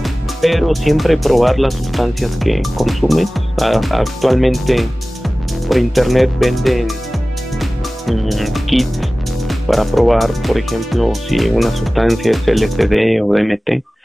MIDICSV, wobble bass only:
0, 0, Header, 1, 2, 480
1, 0, Start_track
1, 0, Tempo, 472441
1, 1490, Time_signature, 4, 2, 24, 8
1, 13152, End_track
2, 0, Start_track
2, 0, Title_t, "Wobble bass"
2, 0, Program_c, 0, 39
2, 0, Note_on_c, 0, 28, 96
2, 275, Note_off_c, 0, 28, 0
2, 531, Note_on_c, 0, 28, 97
2, 890, Note_off_c, 0, 28, 0
2, 913, Note_on_c, 0, 28, 95
2, 1130, Note_off_c, 0, 28, 0
2, 1154, Note_on_c, 0, 28, 98
2, 1475, Note_off_c, 0, 28, 0
2, 1491, Note_on_c, 0, 28, 98
2, 1955, Note_off_c, 0, 28, 0
2, 2212, Note_on_c, 0, 28, 96
2, 2436, Note_off_c, 0, 28, 0
2, 2451, Note_on_c, 0, 28, 95
2, 2810, Note_off_c, 0, 28, 0
2, 2834, Note_on_c, 0, 28, 94
2, 3051, Note_off_c, 0, 28, 0
2, 3793, Note_on_c, 0, 28, 100
2, 4115, Note_off_c, 0, 28, 0
2, 4610, Note_on_c, 0, 31, 100
2, 4970, Note_off_c, 0, 31, 0
2, 5331, Note_on_c, 0, 28, 96
2, 5795, Note_off_c, 0, 28, 0
2, 6051, Note_on_c, 0, 28, 97
2, 6275, Note_off_c, 0, 28, 0
2, 6291, Note_on_c, 0, 28, 95
2, 6650, Note_off_c, 0, 28, 0
2, 6673, Note_on_c, 0, 28, 96
2, 6890, Note_off_c, 0, 28, 0
2, 7632, Note_on_c, 0, 28, 97
2, 7955, Note_off_c, 0, 28, 0
2, 8211, Note_on_c, 0, 28, 96
2, 8570, Note_off_c, 0, 28, 0
2, 8592, Note_on_c, 0, 28, 97
2, 8810, Note_off_c, 0, 28, 0
2, 8834, Note_on_c, 0, 28, 101
2, 9156, Note_off_c, 0, 28, 0
2, 9170, Note_on_c, 0, 28, 99
2, 9635, Note_off_c, 0, 28, 0
2, 9891, Note_on_c, 0, 28, 99
2, 10115, Note_off_c, 0, 28, 0
2, 10130, Note_on_c, 0, 28, 94
2, 10490, Note_off_c, 0, 28, 0
2, 10512, Note_on_c, 0, 28, 93
2, 10730, Note_off_c, 0, 28, 0
2, 11471, Note_on_c, 0, 28, 97
2, 11794, Note_off_c, 0, 28, 0
2, 11810, Note_on_c, 0, 28, 97
2, 12035, Note_off_c, 0, 28, 0
2, 12771, Note_on_c, 0, 28, 95
2, 12995, Note_off_c, 0, 28, 0
2, 13010, Note_on_c, 0, 28, 100
2, 13152, Note_off_c, 0, 28, 0
2, 13152, End_track
0, 0, End_of_file